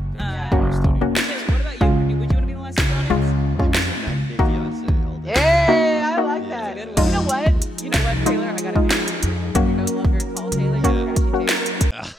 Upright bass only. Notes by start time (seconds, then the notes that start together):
Already playing: F#1
0.20 F1
0.52 F#1
1.01 F1
1.81 C#2
2.30 F2
2.78 C#2
3.10 C#2
3.59 F2
4.07 C#2
4.39 D#2
4.88 D#2
5.36 C#2
6.97 F2
7.46 D#2
7.94 C2
9.23 F2
9.55 F#2
10.05 D#2
10.52 C#2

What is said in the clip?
there is Uh, no studio audience. Taylor, there. what about you? Would you, would you want to be in the live studio audience? Give me some 90 Day Fiance all day. Hey, I like yeah. that. That's a good You know what? You know what, Taylor? I got a new nickname for you. You're no longer tall Taylor. You're trashy Taylor. Ooh,